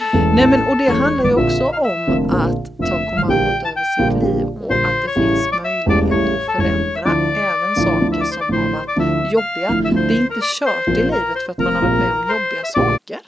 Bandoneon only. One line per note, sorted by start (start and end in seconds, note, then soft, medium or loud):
0.00 0.91 A4 medium
0.89 1.22 C#5 medium
1.24 1.29 D5 medium
1.37 1.70 E5 medium
1.72 1.78 F5 medium
1.84 2.17 E5 medium
2.82 3.17 E5 medium
3.17 3.22 F5 medium
3.30 3.61 G5 medium
3.65 3.69 A5 medium
3.76 4.08 G5 medium
4.70 5.06 C5 medium
5.07 5.49 C#5 medium
5.52 5.57 D5 medium
5.64 5.86 E5 medium
5.89 5.99 D5 medium
6.11 6.47 C#5 medium
6.48 6.59 A4 medium
6.59 6.95 C#5 medium
6.96 7.00 E5 medium
7.05 8.07 D5 medium
8.12 8.21 E5 medium
8.21 8.30 D5 medium
8.32 8.40 C5 medium
8.41 8.49 D5 medium
8.52 8.84 C5 medium
8.88 8.97 D5 medium
9.00 9.31 E5 medium
9.37 9.79 F5 medium
9.85 9.89 E5 medium
9.96 10.27 C5 medium
10.30 10.40 A#4 medium
10.41 10.52 D5 medium
10.66 11.08 C5 medium
11.12 11.33 A#4 medium
11.35 11.46 C5 medium
11.60 12.31 A#4 medium
12.29 12.62 C5 medium
12.63 12.69 E5 medium
12.75 12.98 D5 medium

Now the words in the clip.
Nej men och det handlar ju också om att ta kommandot över sitt liv Mm. och att det finns möjlighet att förändra även saker som har varit jobbiga. Mm. Det är inte kört i livet för att man har varit med om jobbiga saker.